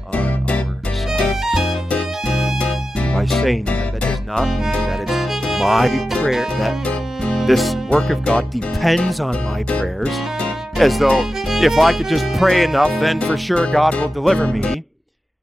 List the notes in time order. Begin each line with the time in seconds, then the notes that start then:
0.12 C2 C3 G3 A#3 E4 G4
0.48 C3 G3 A#3 E4 G4
0.83 G1 C3 G3 A#3 E4 G4
1.06 D#5
1.18 C3 G3 A#3 E4 G4 G5
1.42 A#5
1.53 F2 F3 C4 D#4 G#4 G#5
1.76 C5
1.90 F3 C4 D#4 G#4 D#5
2.14 G#5
2.24 C2 F3 C4 D#4 G#4
2.60 F3 C4 D#4 G#4
2.95 C2 C3 G3 A#3 E4 G4
3.30 C3 G3 A#3 E4 G4
3.65 G1 C3 G3 A#3 E4 G4
4.01 C3 G3 A#3 E4 G4
4.37 F1 F3 C4 D#4 G#4
4.60 D#4
4.73 F3 C4 D#4 G#4
5.06 C2 F3 C4 D#4 F4 G#4
5.29 G#4
5.42 F3 C4 D#4 G#4
5.62 G4
5.77 F1 F3 C4 D#4 G#4
6.11 F3 D#4 F4
6.15 C4 G#4
6.32 D#4
6.48 C2 F3 C4 D#4 G#4
6.68 C#4
6.82 F3 C4 D#4 G#4
7.19 F1 F3 C4 D#4 G#4
7.56 F3 C4 D#4 G#4
7.90 C2 F3 C4 D#4 G#4
8.26 F3 C4 D#4 G#4
8.61 F1 F3 C4 D#4 G#4
8.97 F3 C4 D#4 G#4
9.32 C2 F3 C4 D#4 G#4
9.67 F3 C4 D#4 G#4
10.02 A#1 F3 G#3 C#4 F4 A#4
10.26 D#4
10.39 F3 G#3 C#4 F4 A#4
10.73 F1 F3 G#3 C#4 F4 A#4
10.88 G4
10.99 G#4
11.09 F3 G#3 C#4 F4 A#4
11.34 G4
11.44 F1 F3 C4 D#4 G#4
11.68 A#4
11.80 F3 C4 D#4 G#4
12.04 G4
12.14 C2 F3 C4 D#4 G#4
12.38 F4
12.49 F3 C4 D#4 G#4
12.84 F1 F3 C4 D#4 G#4
13.21 F3 C4 D#4 G#4
13.55 C2 F3 C4 D#4 G#4
13.92 F3 C4 D#4 G#4
14.26 F1 F3 C4 D#4 G#4
14.63 F3 C4 D#4 G#4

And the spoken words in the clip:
on ourselves. And by saying that, that does not mean that it's my prayer, that this work of God depends on my prayers, as though if I could just pray enough, then for sure God will deliver me.